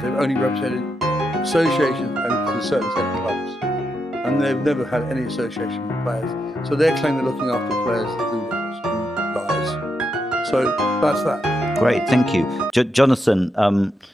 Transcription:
0.00 0.21 F#3 medium
0.00 0.21 G#3 medium
0.00 0.22 C4 medium
0.00 0.97 G#4 medium
0.00 0.96 D#5 medium
0.00 0.61 G#5 loud
0.36 0.63 G#2 loud
0.36 0.55 C4 medium
0.70 0.87 F#3 medium
0.70 0.87 G#3 medium
0.70 0.88 C4 medium
1.01 1.29 D#2 medium
1.01 1.18 C5 medium
1.01 1.19 C6 loud
1.19 1.33 G#4 medium
1.19 1.34 G#5 loud
1.33 1.51 F#3 medium
1.33 1.51 G#3 medium
1.33 1.52 C4 medium
1.33 1.50 F#4 medium
1.33 1.51 F#5 loud
1.51 1.66 G#4 medium
1.51 1.66 G#5 loud
1.65 1.93 C#3 loud
1.65 1.85 F4 medium
1.65 1.83 C5 loud
1.65 1.83 C6 loud
1.82 2.14 C#5 medium
1.82 2.14 C#6 loud
1.98 2.16 F3 medium
1.98 2.16 G#3 medium
1.98 2.16 C#4 medium
2.16 2.30 F5 medium
2.16 2.31 F6 loud
2.30 2.58 G#2 medium
2.30 2.47 D#5 medium
2.30 2.48 D#6 loud
2.47 2.78 C#5 medium
2.47 2.78 C#6 loud
2.64 2.81 F3 medium
2.64 2.82 G#3 medium
2.64 2.82 C#4 medium
2.82 2.96 C5 medium
2.82 2.96 C6 loud
2.96 3.24 F#2 loud
2.96 3.16 A#3 medium
2.96 3.13 C#5 medium
2.96 3.13 C#6 loud
3.14 3.28 A#4 medium
3.14 3.29 A#5 medium
3.28 3.47 F#3 medium
3.28 3.47 A#3 soft
3.28 3.47 C#4 medium
3.28 3.59 G#4 medium
3.28 3.59 G#5 loud
3.62 3.89 C#2 medium
3.62 3.78 F#4 medium
3.62 3.77 F#5 loud
3.78 4.10 F#4 medium
3.78 4.05 F#5 medium
3.94 4.12 F#3 medium
3.94 4.12 A#3 soft
3.94 4.12 C#4 soft
4.13 4.27 F4 medium
4.13 4.27 F5 medium
4.26 4.55 G#2 medium
4.26 4.46 C4 medium
4.26 6.52 D#4 medium
4.26 6.52 C5 medium
4.26 6.52 D#5 medium
4.60 4.77 D#3 soft
4.60 4.78 G#3 soft
4.60 4.78 C4 medium
4.92 5.20 D#2 medium
5.25 5.43 D#3 medium
5.25 5.43 G#3 soft
5.25 5.44 C4 medium
5.56 5.85 G#2 medium
5.56 5.76 C4 medium
5.90 6.14 C2 medium
5.90 6.14 C3 medium
6.22 6.47 A#1 medium
6.22 6.47 A#2 medium
6.55 6.80 C2 medium
6.55 6.80 C3 medium
6.88 7.16 C#3 medium
6.88 7.08 F4 medium
6.88 7.05 G#4 medium
6.88 7.06 G#5 loud
7.05 7.37 A#4 medium
7.05 7.32 A#5 medium
7.21 7.39 F3 soft
7.21 7.39 G#3 soft
7.21 7.40 C#4 soft
7.39 7.53 D#5 medium
7.39 7.54 D#6 medium
7.53 7.81 G#2 medium
7.53 7.70 C#5 medium
7.53 7.71 C#6 medium
7.71 8.02 C5 medium
7.71 7.97 C6 loud
7.86 8.12 B1 medium
7.86 8.12 B2 medium
8.05 8.19 A#4 medium
8.05 8.18 A#5 medium
8.19 8.47 A#2 medium
8.19 8.39 D4 medium
8.19 8.50 D5 medium
8.19 8.50 A#5 medium
8.19 8.45 D6 loud
8.51 8.69 F3 soft
8.51 8.69 G#3 soft
8.51 8.70 F4 soft
8.51 8.82 F5 medium
8.51 8.82 F6 loud
8.84 9.12 F2 medium
8.84 9.15 D5 medium
8.84 9.15 A#5 medium
8.84 9.10 D6 loud
9.17 9.35 F3 medium
9.17 9.35 G#3 medium
9.17 9.35 F4 medium
9.17 9.48 F5 medium
9.17 9.43 F6 loud
9.49 9.77 D#2 medium
9.49 9.69 F#3 medium
9.49 9.66 C#5 loud
9.49 9.67 C#6 loud
9.67 9.98 D#5 medium
9.67 9.93 D#6 medium
9.81 9.99 F#3 medium
9.81 10.00 A#3 medium
9.81 10.00 D#4 medium
10.00 10.14 G#5 medium
10.00 10.14 G#6 loud
10.13 10.41 A#2 medium
10.13 10.31 F#5 medium
10.13 10.31 F#6 loud
10.31 10.63 F5 medium
10.31 10.63 F6 loud
10.47 10.65 F#3 medium
10.47 10.65 A#3 medium
10.47 10.65 D#4 medium
10.65 10.79 D#5 medium
10.65 10.80 D#6 loud
10.78 11.07 G#2 loud
10.78 10.98 C4 medium
10.78 11.10 C5 medium
10.78 11.10 G#5 medium
10.78 11.10 C6 loud
11.12 11.30 F#3 medium
11.12 11.30 G#3 medium
11.12 11.31 D#4 medium
11.12 11.43 D#5 medium
11.12 11.43 D#6 loud
11.44 11.72 D#2 loud
11.44 11.61 G#4 medium
11.44 11.62 G#5 loud
11.62 11.76 F4 medium
11.62 11.77 F5 loud
11.76 11.94 F#3 medium
11.76 11.95 G#3 medium
11.76 11.94 D#4 medium
11.76 11.94 D#5 loud
11.95 12.09 F4 medium
11.95 12.10 F5 loud
12.08 12.36 C#3 loud
12.08 12.28 F4 medium
12.08 12.26 G#4 medium
12.08 12.26 G#5 loud
12.26 12.57 A#4 medium
12.26 12.52 A#5 loud
12.41 12.59 F3 medium
12.41 12.60 G#3 medium
12.41 12.60 C#4 medium
12.60 12.70 D#5 medium
12.60 12.70 D#6 loud

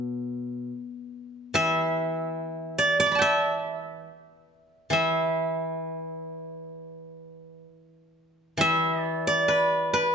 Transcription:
0.00 0.70 B2 soft
0.00 0.16 A4 medium
1.54 4.06 E3 soft
1.54 3.21 E5 loud
2.78 2.99 D5 medium
3.00 4.85 D5 medium
3.06 4.28 D6 soft
3.12 4.60 A5 soft
3.12 4.47 B5 soft
3.19 4.92 E5 medium
3.19 4.74 G5 soft
4.90 7.64 E3 medium
4.90 7.62 E5 medium
8.57 10.14 E3 soft
8.57 9.02 E5 medium
9.02 9.27 D5 medium
9.27 10.14 D5 medium
9.48 9.93 B4 medium
9.93 10.14 B4 medium

